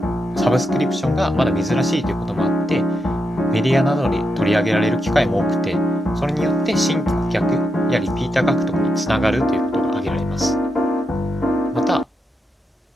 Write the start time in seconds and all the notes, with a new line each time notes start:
0.03 A#1
0.36 F#3 G#3 C#4 D#4 F4
0.69 F#3 G#3 C#4 D#4 F4
1.03 D#2 D#3
1.37 F3 G#3 C#4 D#4
1.69 F3 G#3 C#4 D#4
2.04 A#1
2.37 F3 G#3 C#4 D#4
2.69 F3 G#3 C#4 D#4
3.04 A#1
3.37 F3 G#3 C#4 D#4
3.70 F3 G#3 C#4 D#4
4.04 A#1 A#2
4.38 F3 G#3 C#4 D#4
4.71 F3 G#3 C#4 D#4
5.06 A#1 A#2
5.39 F3 G#3 C#4 D#4
5.72 F3 G#3 C#4 D#4
6.05 A#1
6.39 F3 G#3 C#4 D#4
6.73 F3 G#3 C#4 D#4
7.06 A#1
7.40 F3 G#3 C#4 D#4
7.74 F3 G#3 C#4 D#4
8.07 A#1
8.40 F3 G#3 C#4 D#4
8.72 F3 G#3 C#4 D#4
9.06 C2 C3
9.40 A#3 C4 D4 D#4 F4
9.72 A#3 C4 D4 D#4 F4
10.07 G1
10.41 A#3 C4 D4 D#4 F4
10.75 A#3 C4 D4 D#4 F4
11.09 G1
11.41 A#3 C4 D4 D#4 F4
11.76 A#3 C4 D4 D#4 F4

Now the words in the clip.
サブスクリプションがまだ珍しいということもあってメディアなどに取り上げられる機会も多くてそれによって新規顧客やリピーター獲得につながるということが挙げられます。また